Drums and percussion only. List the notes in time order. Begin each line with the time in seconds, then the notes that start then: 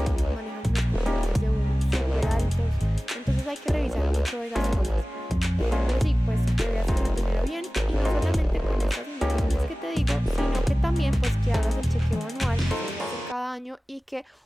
0.06 kick, closed hi-hat
0.18 closed hi-hat
0.65 kick, closed hi-hat
0.77 clap, closed hi-hat
1.06 closed hi-hat
1.23 closed hi-hat
1.35 kick, closed hi-hat
1.81 closed hi-hat
1.94 clap, closed hi-hat
2.22 kick, closed hi-hat
2.31 closed hi-hat
2.39 closed hi-hat
2.51 closed hi-hat
2.81 closed hi-hat
2.98 closed hi-hat
3.10 clap, closed hi-hat
3.39 closed hi-hat
3.56 closed hi-hat
3.68 kick, closed hi-hat
4.14 closed hi-hat
4.27 clap, closed hi-hat
4.56 snare, closed hi-hat
4.64 closed hi-hat
4.73 kick, closed hi-hat
4.85 closed hi-hat
5.31 kick, closed hi-hat
5.43 clap, closed hi-hat
5.72 closed hi-hat
5.89 snare, closed hi-hat
6.01 kick, closed hi-hat
6.47 snare, closed hi-hat
6.59 clap, closed hi-hat
6.88 kick, closed hi-hat
6.97 closed hi-hat
7.05 closed hi-hat
7.18 closed hi-hat
7.47 closed hi-hat
7.64 closed hi-hat
7.76 clap, closed hi-hat
8.05 closed hi-hat
8.22 closed hi-hat
8.34 kick, closed hi-hat
8.80 closed hi-hat
8.92 clap, closed hi-hat
9.21 closed hi-hat
9.30 closed hi-hat
9.38 kick, closed hi-hat
9.50 closed hi-hat
9.97 kick, closed hi-hat
10.09 clap, closed hi-hat
10.38 closed hi-hat
10.55 snare, closed hi-hat
10.67 kick, closed hi-hat
10.96 closed hi-hat
11.13 kick, snare, closed hi-hat
11.25 clap, closed hi-hat
11.54 kick, snare, closed hi-hat
11.63 closed hi-hat
11.71 closed hi-hat
11.83 closed hi-hat
12.01 clap
12.13 closed hi-hat, high tom
12.21 closed hi-hat
12.30 closed hi-hat
12.35 closed hi-hat
12.41 clap, closed hi-hat, mid tom
12.59 snare
12.71 closed hi-hat
12.88 closed hi-hat
13.00 crash